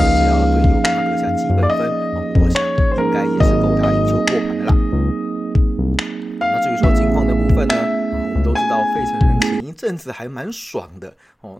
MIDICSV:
0, 0, Header, 1, 5, 480
1, 0, Start_track
1, 0, Key_signature, -5, "major"
1, 0, Tempo, 857143
1, 1907, Time_signature, 4, 2, 24, 8
1, 5377, End_track
2, 0, Start_track
2, 0, Title_t, "Grand piano"
2, 0, Program_c, 0, 0
2, 0, Note_on_c, 0, 77, 106
2, 462, Note_off_c, 0, 77, 0
2, 470, Note_on_c, 0, 77, 93
2, 911, Note_on_c, 0, 74, 70
2, 926, Note_off_c, 0, 77, 0
2, 947, Note_off_c, 0, 74, 0
2, 950, Note_on_c, 0, 75, 92
2, 1406, Note_off_c, 0, 75, 0
2, 1427, Note_on_c, 0, 73, 89
2, 1617, Note_off_c, 0, 73, 0
2, 1632, Note_on_c, 0, 72, 58
2, 1668, Note_off_c, 0, 72, 0
2, 1668, Note_on_c, 0, 70, 79
2, 1891, Note_off_c, 0, 70, 0
2, 1906, Note_on_c, 0, 75, 99
2, 2130, Note_off_c, 0, 75, 0
2, 2147, Note_on_c, 0, 75, 100
2, 3084, Note_off_c, 0, 75, 0
2, 3590, Note_on_c, 0, 77, 93
2, 3812, Note_off_c, 0, 77, 0
2, 3829, Note_on_c, 0, 76, 92
2, 4301, Note_off_c, 0, 76, 0
2, 4309, Note_on_c, 0, 76, 94
2, 4790, Note_on_c, 0, 80, 103
2, 4802, Note_off_c, 0, 76, 0
2, 5377, Note_off_c, 0, 80, 0
2, 5377, End_track
3, 0, Start_track
3, 0, Title_t, "Tine electric piano"
3, 0, Program_c, 1, 4
3, 0, Note_on_c, 1, 53, 62
3, 0, Note_on_c, 1, 58, 57
3, 0, Note_on_c, 1, 61, 60
3, 7, Note_on_c, 1, 63, 59
3, 17, Note_on_c, 1, 68, 69
3, 100, Control_c, 1, 64, 127
3, 1638, Note_off_c, 1, 53, 0
3, 1643, Note_off_c, 1, 58, 0
3, 1649, Note_off_c, 1, 61, 0
3, 1655, Note_off_c, 1, 63, 0
3, 1660, Note_off_c, 1, 68, 0
3, 1663, Note_on_c, 1, 53, 49
3, 1668, Note_on_c, 1, 58, 44
3, 1674, Note_on_c, 1, 61, 45
3, 1679, Note_on_c, 1, 63, 46
3, 1685, Note_on_c, 1, 68, 50
3, 1890, Note_on_c, 1, 54, 63
3, 1895, Note_off_c, 1, 58, 0
3, 1902, Note_on_c, 1, 58, 56
3, 1905, Note_off_c, 1, 53, 0
3, 1910, Note_off_c, 1, 61, 0
3, 1913, Note_off_c, 1, 63, 0
3, 1913, Note_on_c, 1, 60, 59
3, 1915, Control_c, 1, 64, 0
3, 1916, Note_off_c, 1, 68, 0
3, 1924, Note_on_c, 1, 63, 59
3, 1935, Note_on_c, 1, 68, 72
3, 2026, Control_c, 1, 64, 127
3, 3796, Note_off_c, 1, 54, 0
3, 3802, Note_off_c, 1, 58, 0
3, 3807, Note_off_c, 1, 60, 0
3, 3811, Note_on_c, 1, 57, 60
3, 3813, Note_off_c, 1, 63, 0
3, 3818, Note_off_c, 1, 68, 0
3, 3822, Note_on_c, 1, 59, 60
3, 3832, Note_on_c, 1, 61, 58
3, 3835, Control_c, 1, 64, 0
3, 3844, Note_on_c, 1, 64, 56
3, 3854, Note_on_c, 1, 68, 72
3, 3938, Control_c, 1, 64, 127
3, 5237, Note_off_c, 1, 57, 0
3, 5242, Note_off_c, 1, 59, 0
3, 5247, Note_off_c, 1, 61, 0
3, 5253, Note_off_c, 1, 64, 0
3, 5258, Note_off_c, 1, 68, 0
3, 5260, Note_on_c, 1, 57, 51
3, 5266, Note_on_c, 1, 59, 47
3, 5270, Note_on_c, 1, 61, 45
3, 5277, Note_on_c, 1, 64, 46
3, 5281, Note_on_c, 1, 68, 53
3, 5377, Note_off_c, 1, 57, 0
3, 5377, Note_off_c, 1, 59, 0
3, 5377, Note_off_c, 1, 61, 0
3, 5377, Note_off_c, 1, 64, 0
3, 5377, Note_off_c, 1, 68, 0
3, 5377, End_track
4, 0, Start_track
4, 0, Title_t, "Analog synth bass"
4, 0, Program_c, 2, 38
4, 0, Note_on_c, 2, 37, 105
4, 416, Note_off_c, 2, 37, 0
4, 708, Note_on_c, 2, 42, 45
4, 760, Note_off_c, 2, 42, 0
4, 836, Note_on_c, 2, 42, 81
4, 935, Note_off_c, 2, 42, 0
4, 1189, Note_on_c, 2, 41, 46
4, 1241, Note_off_c, 2, 41, 0
4, 1317, Note_on_c, 2, 41, 85
4, 1415, Note_off_c, 2, 41, 0
4, 1906, Note_on_c, 2, 32, 104
4, 2335, Note_off_c, 2, 32, 0
4, 2628, Note_on_c, 2, 37, 47
4, 2680, Note_off_c, 2, 37, 0
4, 2756, Note_on_c, 2, 37, 91
4, 2855, Note_off_c, 2, 37, 0
4, 3109, Note_on_c, 2, 36, 50
4, 3160, Note_off_c, 2, 36, 0
4, 3238, Note_on_c, 2, 36, 85
4, 3336, Note_off_c, 2, 36, 0
4, 3826, Note_on_c, 2, 33, 105
4, 4255, Note_off_c, 2, 33, 0
4, 4546, Note_on_c, 2, 37, 47
4, 4598, Note_off_c, 2, 37, 0
4, 4675, Note_on_c, 2, 37, 88
4, 4774, Note_off_c, 2, 37, 0
4, 5028, Note_on_c, 2, 35, 48
4, 5079, Note_off_c, 2, 35, 0
4, 5156, Note_on_c, 2, 35, 83
4, 5255, Note_off_c, 2, 35, 0
4, 5377, End_track
5, 0, Start_track
5, 0, Title_t, "Drums"
5, 359, Note_on_c, 9, 36, 86
5, 415, Note_off_c, 9, 36, 0
5, 475, Note_on_c, 9, 26, 111
5, 531, Note_off_c, 9, 26, 0
5, 1317, Note_on_c, 9, 36, 88
5, 1373, Note_off_c, 9, 36, 0
5, 1434, Note_on_c, 9, 26, 104
5, 1490, Note_off_c, 9, 26, 0
5, 1557, Note_on_c, 9, 36, 74
5, 1613, Note_off_c, 9, 36, 0
5, 1906, Note_on_c, 9, 36, 105
5, 1962, Note_off_c, 9, 36, 0
5, 2393, Note_on_c, 9, 26, 112
5, 2449, Note_off_c, 9, 26, 0
5, 2628, Note_on_c, 9, 36, 95
5, 2684, Note_off_c, 9, 36, 0
5, 3109, Note_on_c, 9, 36, 91
5, 3165, Note_off_c, 9, 36, 0
5, 3353, Note_on_c, 9, 26, 106
5, 3409, Note_off_c, 9, 26, 0
5, 3827, Note_on_c, 9, 36, 101
5, 3883, Note_off_c, 9, 36, 0
5, 4197, Note_on_c, 9, 36, 86
5, 4253, Note_off_c, 9, 36, 0
5, 4313, Note_on_c, 9, 26, 117
5, 4369, Note_off_c, 9, 26, 0
5, 5157, Note_on_c, 9, 36, 84
5, 5213, Note_off_c, 9, 36, 0
5, 5274, Note_on_c, 9, 26, 107
5, 5330, Note_off_c, 9, 26, 0
5, 5377, End_track
0, 0, End_of_file